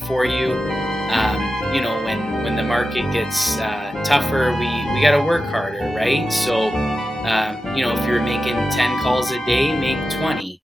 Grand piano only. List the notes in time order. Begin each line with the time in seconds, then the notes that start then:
0.23 C2 C3 D#3 G3 C4 G4
0.44 G1 G2 D#3 G3 C4 G4
1.15 C2 C3 D#3 G3 C4 G4
1.60 G1 G2 D#3 G3 C4 G4
2.06 G1 G2 D3 G3 B3 G4
2.28 D2 D3 G3 B3 G4
2.99 G1 G2 D3 G3 B3 G4
3.46 D2 D3 G3 B3 G4
3.93 G#1 G#2 D#3 G#3 C4 G#4
4.14 D#1 D#2 D#3 G#3 C4
4.18 G#4
4.87 G#1 G#2 D#3 G#3 C4 G#4
5.33 D#1 D#2 D#3 G#3 C4 G#4
5.79 D2 D3 F#3 A3 F#4
6.01 A1 A2 D3 F#3 A3
6.05 F#4
6.72 D2 D3 F#3 A3 F#4
7.19 A1 A2 D3 F#3 A3 F#4
7.64 G1 G2 D3 G3 B3 F4
7.85 D2 D3 G3 B3 F4
8.54 G1 G2 D3 G3 B3 F4
9.00 D2 D3 G3 B3 F4
9.47 C2 C3 D#3 G3 C4 G4
9.69 G1 G2 D#3 G3 C4
9.73 G4